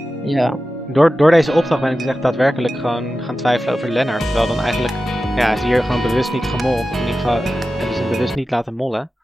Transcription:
Already playing: A#2 D#3 F#3 C#4 F#4 F5
1.46 B2 C#3 E3 G#3 B3 E4 D#5
2.00 claves
2.69 claves
3.55 C#5
3.90 D#5
4.20 G#1 D#3 F#3 G#3 B3 F#4 A#4 B4, kick, crash, shaker
4.39 shaker
4.72 G#1 G#3 F#4 A#4 B4, claves, shaker
4.85 G#5
4.89 F#5, finger snap, shaker
5.06 G#3 F#4 A#4 B4, shaker
5.23 G#2, kick
5.41 claves, shaker
5.56 G#3 F#4 A#4 B4 F#5, kick, shaker
5.75 G#1, shaker
5.90 G#3 F#4 A#4 B4
6.09 shaker
6.25 shaker
6.42 G#1 G#3 F#4 A#4 B4, shaker
6.60 G#5, finger snap
6.78 shaker
6.93 F#1 E3 F#3 A3 C#4 E4 G#4 A4 D#5, shaker
7.12 shaker
7.28 C#5
7.45 F#1 F#3 E4 G#4 A4, claves, shaker
7.62 finger snap, shaker
7.79 F#3 E4 G#4 A4, shaker
7.96 F#2
8.14 claves, shaker
8.29 F#3 E4 G#4 A4, kick, shaker

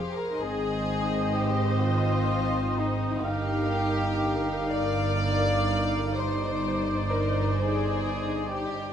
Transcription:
Already playing: G4 G#4 C5 F5
0.14 A#4
0.38 G#1 G#2 C4 D#4 G#4 C5 D#5
1.34 G4
1.81 F4
2.77 D#4
3.24 G1 G2 D#4 G4 A#4 F5
4.72 D5
6.14 D#4 C5 D5
7.09 A#4
7.57 G#4
8.51 G4

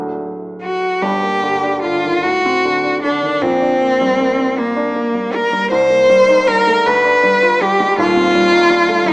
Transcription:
Already playing: D1 D2 F#3 A3 D4
0.62 F#4
1.01 G1 G2 G4
1.23 A#3
1.43 D3
1.63 D4
1.83 D3 F4
2.04 D#3
2.23 A2 F#4
2.45 C4
2.65 D3
2.84 D4
3.03 D3 D4
3.23 D#3
3.41 A#1 A#2 C4
3.62 D4
3.81 A#3
4.01 G3
4.20 A#3
4.39 C4
4.58 A#3
4.76 D4
4.96 A#3
5.15 G3
5.34 A#3 A#4
5.53 G3
5.71 C2 C5
5.90 A#3
6.09 G3
6.28 D#4
6.47 G3 A#4
6.67 A3
6.86 D2 B4
7.04 D4
7.23 G3
7.42 F4
7.61 G3 G4
7.80 G#3
7.97 D#1 D#2 F4
8.16 C4
8.35 G3
8.52 D#4
8.70 G3
8.88 A3
9.06 G3 D#4

